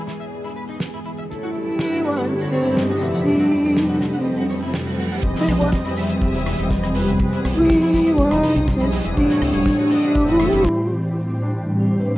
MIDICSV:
0, 0, Header, 1, 8, 480
1, 0, Start_track
1, 0, Key_signature, 4, "major"
1, 0, Tempo, 491803
1, 1270, Time_signature, 4, 2, 24, 8
1, 10432, End_track
2, 0, Start_track
2, 0, Title_t, "Analog synth lead"
2, 0, Program_c, 0, 81
2, 1271, Note_on_c, 0, 69, 89
2, 1749, Note_on_c, 0, 71, 91
2, 1763, Note_off_c, 0, 69, 0
2, 2223, Note_off_c, 0, 71, 0
2, 2229, Note_on_c, 0, 73, 99
2, 2711, Note_on_c, 0, 75, 95
2, 2725, Note_off_c, 0, 73, 0
2, 2954, Note_on_c, 0, 76, 103
2, 2969, Note_off_c, 0, 75, 0
2, 3432, Note_off_c, 0, 76, 0
2, 5109, Note_on_c, 0, 75, 110
2, 5449, Note_off_c, 0, 75, 0
2, 5471, Note_on_c, 0, 75, 107
2, 5803, Note_off_c, 0, 75, 0
2, 5828, Note_on_c, 0, 76, 112
2, 5936, Note_off_c, 0, 76, 0
2, 6070, Note_on_c, 0, 76, 120
2, 6547, Note_on_c, 0, 75, 102
2, 6561, Note_off_c, 0, 76, 0
2, 6783, Note_off_c, 0, 75, 0
2, 6789, Note_on_c, 0, 71, 88
2, 7236, Note_off_c, 0, 71, 0
2, 8950, Note_on_c, 0, 73, 100
2, 9289, Note_off_c, 0, 73, 0
2, 9315, Note_on_c, 0, 73, 101
2, 9671, Note_on_c, 0, 75, 104
2, 9686, Note_off_c, 0, 73, 0
2, 9909, Note_on_c, 0, 76, 120
2, 9923, Note_off_c, 0, 75, 0
2, 10391, Note_on_c, 0, 73, 98
2, 10405, Note_off_c, 0, 76, 0
2, 10432, Note_off_c, 0, 73, 0
2, 10432, End_track
3, 0, Start_track
3, 0, Title_t, "String section"
3, 0, Program_c, 1, 48
3, 0, Note_on_c, 1, 52, 76
3, 0, Note_on_c, 1, 68, 84
3, 1231, Note_off_c, 1, 52, 0
3, 1231, Note_off_c, 1, 68, 0
3, 1267, Note_on_c, 1, 54, 79
3, 1268, Note_on_c, 1, 64, 69
3, 1269, Note_on_c, 1, 69, 86
3, 3170, Note_off_c, 1, 64, 0
3, 3188, Note_on_c, 1, 75, 73
3, 5070, Note_off_c, 1, 54, 0
3, 5071, Note_off_c, 1, 69, 0
3, 5090, Note_off_c, 1, 75, 0
3, 5109, Note_on_c, 1, 87, 93
3, 5110, Note_on_c, 1, 68, 86
3, 7010, Note_off_c, 1, 87, 0
3, 7025, Note_on_c, 1, 87, 97
3, 8912, Note_off_c, 1, 68, 0
3, 8952, Note_on_c, 1, 69, 88
3, 8953, Note_on_c, 1, 78, 80
3, 10432, Note_off_c, 1, 69, 0
3, 10432, Note_off_c, 1, 78, 0
3, 10432, Note_off_c, 1, 87, 0
3, 10432, End_track
4, 0, Start_track
4, 0, Title_t, "Clean electric guitar"
4, 0, Program_c, 2, 27
4, 70, Note_on_c, 2, 64, 68
4, 107, Note_off_c, 2, 64, 0
4, 195, Note_on_c, 2, 76, 67
4, 230, Note_off_c, 2, 76, 0
4, 434, Note_on_c, 2, 64, 71
4, 492, Note_off_c, 2, 64, 0
4, 548, Note_on_c, 2, 71, 67
4, 611, Note_off_c, 2, 71, 0
4, 674, Note_on_c, 2, 63, 70
4, 760, Note_off_c, 2, 63, 0
4, 916, Note_on_c, 2, 64, 67
4, 950, Note_off_c, 2, 64, 0
4, 1031, Note_on_c, 2, 64, 68
4, 1068, Note_off_c, 2, 64, 0
4, 1156, Note_on_c, 2, 76, 67
4, 1190, Note_off_c, 2, 76, 0
4, 1396, Note_on_c, 2, 66, 68
4, 1453, Note_off_c, 2, 66, 0
4, 1875, Note_on_c, 2, 66, 69
4, 1932, Note_off_c, 2, 66, 0
4, 1990, Note_on_c, 2, 66, 68
4, 2027, Note_off_c, 2, 66, 0
4, 2115, Note_on_c, 2, 78, 66
4, 2149, Note_off_c, 2, 78, 0
4, 2355, Note_on_c, 2, 66, 69
4, 2412, Note_off_c, 2, 66, 0
4, 2469, Note_on_c, 2, 73, 67
4, 2532, Note_off_c, 2, 73, 0
4, 2593, Note_on_c, 2, 64, 69
4, 2680, Note_off_c, 2, 64, 0
4, 2833, Note_on_c, 2, 66, 70
4, 2868, Note_off_c, 2, 66, 0
4, 2948, Note_on_c, 2, 66, 66
4, 2986, Note_off_c, 2, 66, 0
4, 3072, Note_on_c, 2, 78, 69
4, 3108, Note_off_c, 2, 78, 0
4, 3312, Note_on_c, 2, 66, 70
4, 3371, Note_off_c, 2, 66, 0
4, 3793, Note_on_c, 2, 66, 70
4, 3851, Note_off_c, 2, 66, 0
4, 3908, Note_on_c, 2, 66, 69
4, 3946, Note_off_c, 2, 66, 0
4, 4034, Note_on_c, 2, 78, 70
4, 4069, Note_off_c, 2, 78, 0
4, 4273, Note_on_c, 2, 66, 72
4, 4331, Note_off_c, 2, 66, 0
4, 4389, Note_on_c, 2, 73, 69
4, 4452, Note_off_c, 2, 73, 0
4, 4513, Note_on_c, 2, 64, 68
4, 4600, Note_off_c, 2, 64, 0
4, 4753, Note_on_c, 2, 66, 69
4, 4789, Note_off_c, 2, 66, 0
4, 4869, Note_on_c, 2, 66, 69
4, 4907, Note_off_c, 2, 66, 0
4, 4995, Note_on_c, 2, 78, 67
4, 5029, Note_off_c, 2, 78, 0
4, 5235, Note_on_c, 2, 64, 76
4, 5292, Note_off_c, 2, 64, 0
4, 5714, Note_on_c, 2, 64, 77
4, 5772, Note_off_c, 2, 64, 0
4, 5829, Note_on_c, 2, 64, 73
4, 5867, Note_off_c, 2, 64, 0
4, 5954, Note_on_c, 2, 76, 75
4, 5989, Note_off_c, 2, 76, 0
4, 6193, Note_on_c, 2, 64, 78
4, 6251, Note_off_c, 2, 64, 0
4, 6309, Note_on_c, 2, 71, 76
4, 6372, Note_off_c, 2, 71, 0
4, 6432, Note_on_c, 2, 63, 75
4, 6520, Note_off_c, 2, 63, 0
4, 6673, Note_on_c, 2, 64, 77
4, 6708, Note_off_c, 2, 64, 0
4, 6789, Note_on_c, 2, 64, 74
4, 6827, Note_off_c, 2, 64, 0
4, 6914, Note_on_c, 2, 76, 75
4, 6949, Note_off_c, 2, 76, 0
4, 7154, Note_on_c, 2, 64, 78
4, 7212, Note_off_c, 2, 64, 0
4, 7635, Note_on_c, 2, 64, 77
4, 7692, Note_off_c, 2, 64, 0
4, 7751, Note_on_c, 2, 64, 80
4, 7788, Note_off_c, 2, 64, 0
4, 7874, Note_on_c, 2, 76, 76
4, 7909, Note_off_c, 2, 76, 0
4, 8114, Note_on_c, 2, 64, 82
4, 8172, Note_off_c, 2, 64, 0
4, 8230, Note_on_c, 2, 71, 73
4, 8292, Note_off_c, 2, 71, 0
4, 8354, Note_on_c, 2, 63, 78
4, 8441, Note_off_c, 2, 63, 0
4, 8594, Note_on_c, 2, 64, 77
4, 8629, Note_off_c, 2, 64, 0
4, 8709, Note_on_c, 2, 64, 77
4, 8747, Note_off_c, 2, 64, 0
4, 8835, Note_on_c, 2, 76, 78
4, 8869, Note_off_c, 2, 76, 0
4, 9075, Note_on_c, 2, 66, 80
4, 9132, Note_off_c, 2, 66, 0
4, 9553, Note_on_c, 2, 66, 77
4, 9611, Note_off_c, 2, 66, 0
4, 9671, Note_on_c, 2, 66, 77
4, 9708, Note_off_c, 2, 66, 0
4, 9794, Note_on_c, 2, 78, 74
4, 9829, Note_off_c, 2, 78, 0
4, 10035, Note_on_c, 2, 66, 79
4, 10093, Note_off_c, 2, 66, 0
4, 10153, Note_on_c, 2, 73, 76
4, 10214, Note_off_c, 2, 73, 0
4, 10277, Note_on_c, 2, 64, 78
4, 10362, Note_off_c, 2, 64, 0
4, 10432, End_track
5, 0, Start_track
5, 0, Title_t, "Analog polysynth"
5, 0, Program_c, 3, 90
5, 0, Note_on_c, 3, 52, 71
5, 0, Note_on_c, 3, 56, 66
5, 0, Note_on_c, 3, 59, 65
5, 0, Note_on_c, 3, 68, 79
5, 1238, Note_off_c, 3, 52, 0
5, 1240, Note_off_c, 3, 56, 0
5, 1242, Note_off_c, 3, 59, 0
5, 1247, Note_off_c, 3, 68, 0
5, 1261, Note_on_c, 3, 54, 74
5, 1266, Note_on_c, 3, 57, 68
5, 1271, Note_on_c, 3, 61, 67
5, 1275, Note_on_c, 3, 64, 66
5, 1281, Note_on_c, 3, 69, 80
5, 5078, Note_off_c, 3, 54, 0
5, 5080, Note_off_c, 3, 57, 0
5, 5083, Note_off_c, 3, 61, 0
5, 5085, Note_off_c, 3, 64, 0
5, 5088, Note_off_c, 3, 69, 0
5, 5097, Note_on_c, 3, 52, 78
5, 5102, Note_on_c, 3, 56, 71
5, 5108, Note_on_c, 3, 59, 69
5, 5117, Note_on_c, 3, 68, 87
5, 6276, Note_off_c, 3, 52, 0
5, 6278, Note_off_c, 3, 56, 0
5, 6281, Note_off_c, 3, 59, 0
5, 6286, Note_off_c, 3, 68, 0
5, 6297, Note_on_c, 3, 52, 96
5, 6302, Note_on_c, 3, 56, 88
5, 6308, Note_on_c, 3, 59, 86
5, 6317, Note_on_c, 3, 68, 100
5, 6996, Note_off_c, 3, 52, 0
5, 6998, Note_off_c, 3, 56, 0
5, 7001, Note_off_c, 3, 59, 0
5, 7006, Note_off_c, 3, 68, 0
5, 7019, Note_on_c, 3, 52, 75
5, 7024, Note_on_c, 3, 56, 67
5, 7029, Note_on_c, 3, 59, 69
5, 7038, Note_on_c, 3, 68, 82
5, 8197, Note_off_c, 3, 52, 0
5, 8199, Note_off_c, 3, 56, 0
5, 8202, Note_off_c, 3, 59, 0
5, 8206, Note_off_c, 3, 68, 0
5, 8591, Note_on_c, 3, 52, 80
5, 8594, Note_on_c, 3, 56, 76
5, 8596, Note_on_c, 3, 59, 73
5, 8599, Note_on_c, 3, 75, 74
5, 8601, Note_on_c, 3, 68, 90
5, 8921, Note_off_c, 3, 52, 0
5, 8922, Note_off_c, 3, 56, 0
5, 8923, Note_off_c, 3, 59, 0
5, 8924, Note_off_c, 3, 75, 0
5, 8925, Note_off_c, 3, 68, 0
5, 8942, Note_on_c, 3, 54, 77
5, 8947, Note_on_c, 3, 57, 73
5, 8953, Note_on_c, 3, 61, 72
5, 8957, Note_on_c, 3, 64, 70
5, 8962, Note_on_c, 3, 69, 86
5, 10118, Note_off_c, 3, 54, 0
5, 10121, Note_off_c, 3, 57, 0
5, 10124, Note_off_c, 3, 61, 0
5, 10126, Note_off_c, 3, 64, 0
5, 10128, Note_off_c, 3, 69, 0
5, 10141, Note_on_c, 3, 54, 94
5, 10146, Note_on_c, 3, 57, 89
5, 10151, Note_on_c, 3, 61, 86
5, 10155, Note_on_c, 3, 64, 85
5, 10160, Note_on_c, 3, 69, 107
5, 10432, Note_off_c, 3, 54, 0
5, 10432, Note_off_c, 3, 57, 0
5, 10432, Note_off_c, 3, 61, 0
5, 10432, Note_off_c, 3, 64, 0
5, 10432, Note_off_c, 3, 69, 0
5, 10432, End_track
6, 0, Start_track
6, 0, Title_t, "Fingered electric bass"
6, 0, Program_c, 4, 33
6, 5107, Note_on_c, 4, 28, 96
6, 5198, Note_off_c, 4, 28, 0
6, 5349, Note_on_c, 4, 35, 97
6, 5439, Note_off_c, 4, 35, 0
6, 5475, Note_on_c, 4, 35, 99
6, 5558, Note_off_c, 4, 35, 0
6, 6067, Note_on_c, 4, 28, 88
6, 6377, Note_off_c, 4, 28, 0
6, 6435, Note_on_c, 4, 28, 93
6, 6979, Note_off_c, 4, 28, 0
6, 7270, Note_on_c, 4, 35, 100
6, 7360, Note_off_c, 4, 35, 0
6, 7395, Note_on_c, 4, 35, 99
6, 7478, Note_off_c, 4, 35, 0
6, 8116, Note_on_c, 4, 28, 83
6, 8198, Note_off_c, 4, 28, 0
6, 8354, Note_on_c, 4, 35, 96
6, 8778, Note_off_c, 4, 35, 0
6, 8836, Note_on_c, 4, 28, 78
6, 8918, Note_off_c, 4, 28, 0
6, 8954, Note_on_c, 4, 30, 96
6, 9042, Note_off_c, 4, 30, 0
6, 9190, Note_on_c, 4, 37, 104
6, 9280, Note_off_c, 4, 37, 0
6, 9315, Note_on_c, 4, 28, 97
6, 9398, Note_off_c, 4, 28, 0
6, 9912, Note_on_c, 4, 30, 90
6, 10220, Note_off_c, 4, 30, 0
6, 10276, Note_on_c, 4, 30, 92
6, 10432, Note_off_c, 4, 30, 0
6, 10432, End_track
7, 0, Start_track
7, 0, Title_t, "Reverse cymbal"
7, 0, Program_c, 5, 119
7, 4148, Note_on_c, 5, 60, 66
7, 5109, Note_off_c, 5, 60, 0
7, 10432, End_track
8, 0, Start_track
8, 0, Title_t, "Drums"
8, 75, Note_on_c, 9, 38, 31
8, 173, Note_off_c, 9, 38, 0
8, 783, Note_on_c, 9, 38, 101
8, 880, Note_off_c, 9, 38, 0
8, 1748, Note_on_c, 9, 38, 102
8, 1845, Note_off_c, 9, 38, 0
8, 2704, Note_on_c, 9, 38, 105
8, 2801, Note_off_c, 9, 38, 0
8, 3676, Note_on_c, 9, 38, 96
8, 3773, Note_off_c, 9, 38, 0
8, 3912, Note_on_c, 9, 38, 36
8, 4010, Note_off_c, 9, 38, 0
8, 4624, Note_on_c, 9, 38, 112
8, 4721, Note_off_c, 9, 38, 0
8, 5106, Note_on_c, 9, 36, 126
8, 5110, Note_on_c, 9, 42, 83
8, 5113, Note_on_c, 9, 82, 64
8, 5203, Note_off_c, 9, 36, 0
8, 5208, Note_off_c, 9, 42, 0
8, 5210, Note_off_c, 9, 82, 0
8, 5230, Note_on_c, 9, 38, 40
8, 5235, Note_on_c, 9, 42, 55
8, 5240, Note_on_c, 9, 82, 40
8, 5328, Note_off_c, 9, 38, 0
8, 5333, Note_off_c, 9, 42, 0
8, 5337, Note_off_c, 9, 82, 0
8, 5340, Note_on_c, 9, 82, 78
8, 5352, Note_on_c, 9, 46, 100
8, 5354, Note_on_c, 9, 37, 82
8, 5438, Note_off_c, 9, 82, 0
8, 5449, Note_off_c, 9, 46, 0
8, 5452, Note_off_c, 9, 37, 0
8, 5475, Note_on_c, 9, 82, 51
8, 5477, Note_on_c, 9, 42, 70
8, 5573, Note_off_c, 9, 82, 0
8, 5574, Note_off_c, 9, 42, 0
8, 5584, Note_on_c, 9, 42, 84
8, 5586, Note_on_c, 9, 38, 121
8, 5588, Note_on_c, 9, 82, 63
8, 5591, Note_on_c, 9, 36, 113
8, 5682, Note_off_c, 9, 42, 0
8, 5683, Note_off_c, 9, 38, 0
8, 5686, Note_off_c, 9, 82, 0
8, 5688, Note_off_c, 9, 36, 0
8, 5708, Note_on_c, 9, 82, 45
8, 5806, Note_off_c, 9, 82, 0
8, 5827, Note_on_c, 9, 82, 88
8, 5837, Note_on_c, 9, 46, 93
8, 5925, Note_off_c, 9, 82, 0
8, 5935, Note_off_c, 9, 46, 0
8, 5948, Note_on_c, 9, 42, 65
8, 5959, Note_on_c, 9, 82, 48
8, 6046, Note_off_c, 9, 42, 0
8, 6057, Note_off_c, 9, 82, 0
8, 6067, Note_on_c, 9, 36, 124
8, 6068, Note_on_c, 9, 42, 86
8, 6075, Note_on_c, 9, 82, 61
8, 6165, Note_off_c, 9, 36, 0
8, 6165, Note_off_c, 9, 42, 0
8, 6172, Note_off_c, 9, 82, 0
8, 6190, Note_on_c, 9, 42, 56
8, 6203, Note_on_c, 9, 82, 45
8, 6288, Note_off_c, 9, 42, 0
8, 6301, Note_off_c, 9, 82, 0
8, 6309, Note_on_c, 9, 37, 76
8, 6310, Note_on_c, 9, 82, 79
8, 6311, Note_on_c, 9, 46, 108
8, 6407, Note_off_c, 9, 37, 0
8, 6407, Note_off_c, 9, 82, 0
8, 6409, Note_off_c, 9, 46, 0
8, 6428, Note_on_c, 9, 42, 65
8, 6439, Note_on_c, 9, 82, 49
8, 6525, Note_off_c, 9, 42, 0
8, 6537, Note_off_c, 9, 82, 0
8, 6545, Note_on_c, 9, 36, 122
8, 6545, Note_on_c, 9, 38, 118
8, 6547, Note_on_c, 9, 42, 84
8, 6547, Note_on_c, 9, 82, 54
8, 6642, Note_off_c, 9, 36, 0
8, 6643, Note_off_c, 9, 38, 0
8, 6644, Note_off_c, 9, 42, 0
8, 6645, Note_off_c, 9, 82, 0
8, 6672, Note_on_c, 9, 37, 79
8, 6684, Note_on_c, 9, 82, 39
8, 6770, Note_off_c, 9, 37, 0
8, 6781, Note_off_c, 9, 82, 0
8, 6782, Note_on_c, 9, 46, 107
8, 6788, Note_on_c, 9, 82, 77
8, 6879, Note_off_c, 9, 46, 0
8, 6886, Note_off_c, 9, 82, 0
8, 6913, Note_on_c, 9, 82, 51
8, 6916, Note_on_c, 9, 42, 61
8, 7011, Note_off_c, 9, 82, 0
8, 7013, Note_off_c, 9, 42, 0
8, 7022, Note_on_c, 9, 42, 89
8, 7025, Note_on_c, 9, 36, 127
8, 7029, Note_on_c, 9, 82, 56
8, 7120, Note_off_c, 9, 42, 0
8, 7122, Note_off_c, 9, 36, 0
8, 7127, Note_off_c, 9, 82, 0
8, 7151, Note_on_c, 9, 42, 54
8, 7155, Note_on_c, 9, 82, 45
8, 7248, Note_off_c, 9, 42, 0
8, 7252, Note_off_c, 9, 82, 0
8, 7272, Note_on_c, 9, 37, 77
8, 7272, Note_on_c, 9, 82, 90
8, 7277, Note_on_c, 9, 46, 118
8, 7369, Note_off_c, 9, 37, 0
8, 7370, Note_off_c, 9, 82, 0
8, 7374, Note_off_c, 9, 46, 0
8, 7383, Note_on_c, 9, 42, 72
8, 7398, Note_on_c, 9, 82, 51
8, 7481, Note_off_c, 9, 42, 0
8, 7496, Note_off_c, 9, 82, 0
8, 7509, Note_on_c, 9, 82, 61
8, 7510, Note_on_c, 9, 42, 82
8, 7512, Note_on_c, 9, 38, 127
8, 7514, Note_on_c, 9, 36, 127
8, 7606, Note_off_c, 9, 82, 0
8, 7607, Note_off_c, 9, 42, 0
8, 7609, Note_off_c, 9, 38, 0
8, 7612, Note_off_c, 9, 36, 0
8, 7635, Note_on_c, 9, 42, 49
8, 7642, Note_on_c, 9, 82, 41
8, 7732, Note_off_c, 9, 42, 0
8, 7739, Note_off_c, 9, 82, 0
8, 7748, Note_on_c, 9, 36, 62
8, 7748, Note_on_c, 9, 46, 97
8, 7751, Note_on_c, 9, 82, 90
8, 7752, Note_on_c, 9, 38, 39
8, 7845, Note_off_c, 9, 36, 0
8, 7845, Note_off_c, 9, 46, 0
8, 7848, Note_off_c, 9, 82, 0
8, 7850, Note_off_c, 9, 38, 0
8, 7875, Note_on_c, 9, 42, 61
8, 7887, Note_on_c, 9, 82, 52
8, 7973, Note_off_c, 9, 42, 0
8, 7984, Note_off_c, 9, 82, 0
8, 7985, Note_on_c, 9, 36, 120
8, 7987, Note_on_c, 9, 42, 98
8, 7995, Note_on_c, 9, 82, 55
8, 8083, Note_off_c, 9, 36, 0
8, 8084, Note_off_c, 9, 42, 0
8, 8092, Note_off_c, 9, 82, 0
8, 8111, Note_on_c, 9, 42, 50
8, 8113, Note_on_c, 9, 37, 60
8, 8124, Note_on_c, 9, 82, 43
8, 8209, Note_off_c, 9, 42, 0
8, 8211, Note_off_c, 9, 37, 0
8, 8222, Note_off_c, 9, 82, 0
8, 8223, Note_on_c, 9, 82, 90
8, 8232, Note_on_c, 9, 46, 115
8, 8321, Note_off_c, 9, 82, 0
8, 8330, Note_off_c, 9, 46, 0
8, 8355, Note_on_c, 9, 42, 61
8, 8362, Note_on_c, 9, 82, 51
8, 8452, Note_off_c, 9, 42, 0
8, 8459, Note_off_c, 9, 82, 0
8, 8470, Note_on_c, 9, 36, 126
8, 8471, Note_on_c, 9, 38, 121
8, 8473, Note_on_c, 9, 42, 81
8, 8474, Note_on_c, 9, 37, 78
8, 8474, Note_on_c, 9, 82, 62
8, 8567, Note_off_c, 9, 36, 0
8, 8568, Note_off_c, 9, 38, 0
8, 8571, Note_off_c, 9, 42, 0
8, 8571, Note_off_c, 9, 82, 0
8, 8572, Note_off_c, 9, 37, 0
8, 8590, Note_on_c, 9, 82, 45
8, 8598, Note_on_c, 9, 42, 58
8, 8688, Note_off_c, 9, 82, 0
8, 8696, Note_off_c, 9, 42, 0
8, 8707, Note_on_c, 9, 46, 108
8, 8713, Note_on_c, 9, 82, 83
8, 8804, Note_off_c, 9, 46, 0
8, 8810, Note_off_c, 9, 82, 0
8, 8833, Note_on_c, 9, 42, 68
8, 8835, Note_on_c, 9, 82, 45
8, 8930, Note_off_c, 9, 42, 0
8, 8932, Note_off_c, 9, 82, 0
8, 8949, Note_on_c, 9, 42, 86
8, 8954, Note_on_c, 9, 36, 127
8, 8954, Note_on_c, 9, 82, 60
8, 9046, Note_off_c, 9, 42, 0
8, 9052, Note_off_c, 9, 36, 0
8, 9052, Note_off_c, 9, 82, 0
8, 9068, Note_on_c, 9, 38, 38
8, 9076, Note_on_c, 9, 82, 45
8, 9079, Note_on_c, 9, 42, 50
8, 9166, Note_off_c, 9, 38, 0
8, 9174, Note_off_c, 9, 82, 0
8, 9177, Note_off_c, 9, 42, 0
8, 9192, Note_on_c, 9, 37, 82
8, 9192, Note_on_c, 9, 46, 112
8, 9201, Note_on_c, 9, 82, 78
8, 9290, Note_off_c, 9, 37, 0
8, 9290, Note_off_c, 9, 46, 0
8, 9299, Note_off_c, 9, 82, 0
8, 9307, Note_on_c, 9, 42, 66
8, 9312, Note_on_c, 9, 82, 52
8, 9405, Note_off_c, 9, 42, 0
8, 9410, Note_off_c, 9, 82, 0
8, 9424, Note_on_c, 9, 82, 54
8, 9426, Note_on_c, 9, 38, 125
8, 9426, Note_on_c, 9, 42, 78
8, 9428, Note_on_c, 9, 36, 127
8, 9521, Note_off_c, 9, 82, 0
8, 9524, Note_off_c, 9, 38, 0
8, 9524, Note_off_c, 9, 42, 0
8, 9525, Note_off_c, 9, 36, 0
8, 9568, Note_on_c, 9, 82, 39
8, 9665, Note_off_c, 9, 82, 0
8, 9667, Note_on_c, 9, 82, 84
8, 9669, Note_on_c, 9, 46, 103
8, 9765, Note_off_c, 9, 82, 0
8, 9767, Note_off_c, 9, 46, 0
8, 9793, Note_on_c, 9, 42, 67
8, 9803, Note_on_c, 9, 82, 51
8, 9891, Note_off_c, 9, 42, 0
8, 9900, Note_off_c, 9, 82, 0
8, 9907, Note_on_c, 9, 42, 91
8, 9911, Note_on_c, 9, 36, 127
8, 9911, Note_on_c, 9, 82, 54
8, 10004, Note_off_c, 9, 42, 0
8, 10008, Note_off_c, 9, 82, 0
8, 10009, Note_off_c, 9, 36, 0
8, 10029, Note_on_c, 9, 82, 39
8, 10031, Note_on_c, 9, 42, 52
8, 10127, Note_off_c, 9, 82, 0
8, 10129, Note_off_c, 9, 42, 0
8, 10147, Note_on_c, 9, 37, 78
8, 10150, Note_on_c, 9, 82, 76
8, 10155, Note_on_c, 9, 46, 99
8, 10245, Note_off_c, 9, 37, 0
8, 10247, Note_off_c, 9, 82, 0
8, 10253, Note_off_c, 9, 46, 0
8, 10275, Note_on_c, 9, 42, 65
8, 10278, Note_on_c, 9, 82, 51
8, 10372, Note_off_c, 9, 42, 0
8, 10375, Note_off_c, 9, 82, 0
8, 10387, Note_on_c, 9, 42, 92
8, 10390, Note_on_c, 9, 82, 58
8, 10391, Note_on_c, 9, 38, 113
8, 10392, Note_on_c, 9, 36, 127
8, 10432, Note_off_c, 9, 36, 0
8, 10432, Note_off_c, 9, 38, 0
8, 10432, Note_off_c, 9, 42, 0
8, 10432, Note_off_c, 9, 82, 0
8, 10432, End_track
0, 0, End_of_file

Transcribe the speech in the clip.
We want to see. We want to see you. We want to see you.